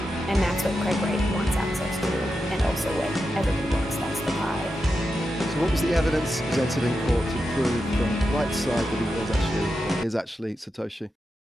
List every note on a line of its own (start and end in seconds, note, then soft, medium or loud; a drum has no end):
0.00 0.33 E3 loud
0.00 0.35 B3 medium
0.00 0.35 E4 medium
0.00 0.31 B4 medium
0.00 0.35 B4 medium
0.00 0.31 E5 medium
0.00 0.32 G#5 medium
0.00 0.31 E6 loud
0.06 0.32 E1 loud
0.06 0.33 G#3 medium
0.06 0.23 B3 medium
0.06 0.21 E4 medium
0.06 0.19 G#4 medium
0.06 open hi-hat medium
0.20 0.35 B3 medium
0.20 0.34 E4 medium
0.20 0.33 G#4 medium
0.34 1.33 F#1 loud
0.34 1.76 F#2 medium
0.34 0.61 F#3 medium
0.34 0.64 F#3 loud
0.34 0.51 C#4 loud
0.34 0.49 F#4 loud
0.34 0.63 A4 loud
0.34 0.47 A4 loud
0.34 4.80 C#5 medium
0.34 2.58 F#5 medium
0.34 2.58 A5 medium
0.34 4.80 C#6 loud
0.34 kick loud
0.34 crash loud
0.49 0.64 C#4 medium
0.49 0.64 F#4 medium
0.49 0.65 A4 medium
0.62 0.89 F#3 medium
0.62 1.49 G#3 loud
0.62 0.79 C#4 medium
0.62 0.77 F#4 medium
0.62 0.75 A4 medium
0.62 0.91 B4 medium
0.62 open hi-hat medium
0.77 0.91 C#4 medium
0.77 0.91 F#4 medium
0.77 0.92 A4 medium
0.90 1.17 F#3 loud
0.90 1.19 C#4 loud
0.90 1.20 F#4 loud
0.90 1.20 A4 medium
0.90 1.21 A4 loud
0.90 snare loud
0.90 open hi-hat loud
1.18 1.74 F#3 medium
1.18 1.62 C#4 medium
1.18 1.61 F#4 loud
1.18 1.59 A4 medium
1.18 1.47 B4 medium
1.18 kick medium
1.18 open hi-hat medium
1.33 1.46 C#4 medium
1.33 1.47 F#4 medium
1.33 1.48 A4 medium
1.46 1.96 F#1 medium
1.46 1.73 F#3 medium
1.46 2.07 F#3 loud
1.46 2.31 A3 medium
1.46 1.62 C#4 medium
1.46 1.60 F#4 medium
1.46 1.59 A4 medium
1.46 2.03 C#5 medium
1.46 kick loud
1.46 open hi-hat medium
1.60 1.75 C#4 medium
1.60 1.76 F#4 medium
1.60 1.77 A4 medium
1.75 2.02 F#3 medium
1.75 1.91 C#4 medium
1.75 1.89 F#4 medium
1.75 1.88 A4 medium
1.75 open hi-hat medium
1.89 2.03 C#4 medium
1.89 2.04 F#4 medium
1.89 2.05 A4 medium
2.03 2.28 C#2 medium
2.03 2.60 E3 loud
2.03 2.30 F#3 medium
2.03 2.31 C#4 loud
2.03 2.32 F#4 loud
2.03 2.33 A4 loud
2.03 snare loud
2.03 open hi-hat medium
2.31 2.56 F#1 medium
2.31 2.58 F#3 medium
2.31 2.60 A3 medium
2.31 2.46 C#4 medium
2.31 2.45 F#4 medium
2.31 2.43 A4 medium
2.31 2.87 C#5 medium
2.31 open hi-hat medium
2.45 2.59 C#4 medium
2.45 2.58 F#4 medium
2.45 2.57 A4 medium
2.59 3.57 G#1 loud
2.59 4.00 G#2 medium
2.59 3.48 D#3 loud
2.59 2.86 G#3 loud
2.59 2.75 C#4 medium
2.59 2.74 E4 medium
2.59 4.83 G#4 medium
2.59 2.71 G#4 loud
2.59 4.82 E5 medium
2.59 kick loud
2.59 open hi-hat medium
2.73 2.87 C#4 medium
2.73 2.89 E4 medium
2.73 2.89 G#4 medium
2.87 3.13 G#3 medium
2.87 3.03 C#4 medium
2.87 3.02 E4 medium
2.87 3.00 G#4 medium
2.87 3.42 B4 medium
2.87 open hi-hat medium
3.01 3.14 C#4 medium
3.01 3.16 E4 medium
3.01 3.17 G#4 medium
3.14 3.42 G#3 medium
3.14 3.43 C#4 loud
3.14 3.45 E4 loud
3.14 3.45 G#4 loud
3.14 snare loud
3.14 open hi-hat medium
3.43 4.57 C#3 medium
3.43 3.97 G#3 medium
3.43 3.87 C#4 medium
3.43 3.86 E4 medium
3.43 3.84 G#4 medium
3.43 3.70 C#5 medium
3.43 kick loud
3.43 open hi-hat medium
3.55 3.69 C#4 medium
3.55 3.71 E4 medium
3.55 3.71 G#4 medium
3.69 4.21 G#1 medium
3.69 3.97 G#3 medium
3.69 3.86 C#4 medium
3.69 4.56 C#4 medium
3.69 3.85 E4 medium
3.69 3.83 G#4 medium
3.69 3.99 B4 medium
3.69 kick loud
3.69 open hi-hat medium
3.85 3.99 C#4 medium
3.85 4.00 E4 medium
3.85 4.00 G#4 medium
3.98 4.25 G#3 medium
3.98 4.15 C#4 medium
3.98 4.14 E4 medium
3.98 4.11 G#4 medium
3.98 4.26 C#5 medium
3.98 open hi-hat medium
4.12 4.26 C#4 medium
4.12 4.28 E4 medium
4.12 4.29 G#4 medium
4.27 4.52 G#1 medium
4.27 4.54 G#3 medium
4.27 4.55 C#4 medium
4.27 4.57 E4 loud
4.27 4.57 G#4 loud
4.27 4.82 B4 medium
4.27 snare loud
4.27 open hi-hat medium
4.55 4.80 G#1 medium
4.55 4.82 G#3 medium
4.55 4.72 C#4 medium
4.55 4.71 E4 medium
4.55 4.68 G#4 medium
4.55 open hi-hat medium
4.70 4.84 C#4 medium
4.70 4.85 E4 medium
4.70 4.82 G#4 medium
4.83 5.82 A1 loud
4.83 6.25 A2 medium
4.83 5.14 F#3 loud
4.83 5.10 A3 medium
4.83 5.00 B3 loud
4.83 4.98 E4 medium
4.83 7.06 A4 medium
4.83 4.96 A4 loud
4.83 5.11 B4 loud
4.83 9.29 B4 medium
4.83 7.06 E5 medium
4.83 7.06 B5 loud
4.83 kick loud
4.83 crash loud
4.97 5.12 B3 medium
4.97 5.13 E4 medium
4.97 5.13 A4 medium
5.11 6.51 E3 medium
5.11 5.41 E3 medium
5.11 5.38 A3 medium
5.11 5.27 B3 medium
5.11 5.26 E4 medium
5.11 5.23 A4 medium
5.11 5.40 C#5 medium
5.11 open hi-hat medium
5.24 5.40 B3 medium
5.24 5.41 E4 medium
5.24 5.41 A4 medium
5.39 5.69 D#3 medium
5.39 5.66 A3 medium
5.39 5.67 B3 loud
5.39 5.69 E4 loud
5.39 5.69 A4 loud
5.39 7.36 B4 medium
5.39 snare loud
5.39 open hi-hat loud
5.67 5.96 C#3 medium
5.67 6.22 A3 medium
5.67 6.10 B3 medium
5.67 6.09 E4 medium
5.67 6.08 A4 medium
5.67 5.95 D#5 medium
5.67 kick loud
5.67 open hi-hat medium
5.81 5.96 B3 medium
5.81 5.97 E4 medium
5.81 5.98 A4 medium
5.96 6.45 A1 medium
5.96 6.83 B2 loud
5.96 6.79 A3 medium
5.96 6.22 A3 medium
5.96 6.11 B3 medium
5.96 6.10 E4 medium
5.96 6.08 A4 medium
5.96 6.52 E5 medium
5.96 kick loud
5.96 open hi-hat medium
6.09 6.23 B3 medium
6.09 6.24 E4 medium
6.09 6.25 A4 medium
6.23 6.50 A3 medium
6.23 6.40 B3 medium
6.23 6.38 E4 medium
6.23 6.36 A4 medium
6.23 open hi-hat medium
6.37 6.52 B3 medium
6.37 6.53 E4 medium
6.37 6.54 A4 medium
6.52 6.76 E2 medium
6.52 7.09 E3 medium
6.52 6.78 A3 loud
6.52 6.80 B3 loud
6.52 6.80 E4 loud
6.52 6.81 A4 loud
6.52 snare loud
6.52 open hi-hat medium
6.79 7.05 A1 loud
6.79 7.11 D#3 loud
6.79 7.06 A3 medium
6.79 6.96 B3 medium
6.79 6.95 E4 medium
6.79 6.93 A4 loud
6.79 7.35 E5 medium
6.79 open hi-hat medium
6.94 7.07 B3 medium
6.94 7.08 E4 medium
6.94 7.07 A4 medium
7.07 8.06 E1 loud
7.07 8.49 E2 medium
7.07 7.50 E3 loud
7.07 7.39 E3 loud
7.07 7.34 G#3 loud
7.07 7.23 B3 loud
7.07 7.22 E4 loud
7.07 9.31 G#4 medium
7.07 7.20 G#4 loud
7.07 9.31 E5 medium
7.07 9.31 B5 loud
7.07 kick loud
7.07 open hi-hat medium
7.21 7.36 B3 medium
7.21 7.37 E4 medium
7.21 7.38 G#4 medium
7.36 7.67 D#3 loud
7.36 8.75 E3 medium
7.36 7.63 G#3 medium
7.36 7.51 B3 medium
7.36 7.50 E4 medium
7.36 7.48 G#4 medium
7.36 7.92 B4 medium
7.36 open hi-hat medium
7.49 7.64 B3 medium
7.49 7.64 E4 medium
7.49 7.65 G#4 medium
7.63 8.20 E3 loud
7.63 7.91 G#3 medium
7.63 9.06 G#3 loud
7.63 7.92 B3 loud
7.63 7.94 E4 loud
7.63 7.95 G#4 loud
7.63 snare loud
7.63 open hi-hat loud
7.92 8.47 G#3 medium
7.92 8.36 B3 medium
7.92 8.34 E4 medium
7.92 8.32 G#4 medium
7.92 8.20 C#5 medium
7.92 kick medium
7.92 open hi-hat medium
8.07 8.21 B3 medium
8.07 8.22 E4 medium
8.07 8.22 G#4 medium
8.20 8.70 E1 loud
8.20 9.04 G#3 medium
8.20 8.48 G#3 medium
8.20 8.37 B3 medium
8.20 8.36 E4 medium
8.20 8.34 G#4 medium
8.20 8.49 B4 loud
8.20 kick loud
8.20 open hi-hat medium
8.34 8.48 B3 medium
8.34 8.49 E4 medium
8.34 8.50 G#4 medium
8.48 8.75 G#3 medium
8.48 8.64 B3 medium
8.48 8.63 E4 medium
8.48 8.61 G#4 medium
8.48 8.76 C#5 medium
8.48 open hi-hat medium
8.62 8.76 B3 medium
8.62 8.77 E4 medium
8.62 8.78 G#4 medium
8.76 9.01 B1 medium
8.76 9.31 E3 loud
8.76 9.03 G#3 loud
8.76 9.04 B3 loud
8.76 9.05 E4 loud
8.76 9.06 G#4 loud
8.76 9.32 B4 medium
8.76 snare loud
8.76 open hi-hat medium
9.04 9.29 E1 loud
9.04 9.31 G#3 medium
9.04 9.21 B3 loud
9.04 9.19 E4 medium
9.04 9.17 G#4 medium
9.04 open hi-hat medium
9.19 9.33 B3 medium
9.19 9.32 E4 medium
9.19 9.31 G#4 medium
9.33 10.03 F#1 loud
9.33 10.03 F#2 medium
9.33 9.67 E3 loud
9.33 9.60 F#3 loud
9.33 9.50 C#4 loud
9.33 9.48 F#4 loud
9.33 10.03 A4 loud
9.33 9.61 A4 loud
9.33 9.46 A4 loud
9.33 10.03 C#5 medium
9.33 10.03 F#5 medium
9.33 10.03 C#6 loud
9.33 kick loud
9.33 crash loud
9.48 9.63 C#4 medium
9.48 9.63 F#4 medium
9.48 9.64 A4 medium
9.61 10.03 D#3 loud
9.61 9.88 F#3 medium
9.61 9.78 C#4 medium
9.61 9.76 F#4 medium
9.61 9.89 B4 medium
9.61 open hi-hat medium
9.66 9.73 A4 medium
9.75 9.90 C#4 medium
9.75 9.90 F#4 medium
9.75 9.91 A4 medium
9.89 10.03 F#3 medium
9.89 10.03 A3 medium
9.89 10.03 C#4 loud
9.89 10.03 F#4 loud
9.89 10.03 A4 medium
9.89 10.03 A4 loud
9.89 snare loud
9.89 open hi-hat medium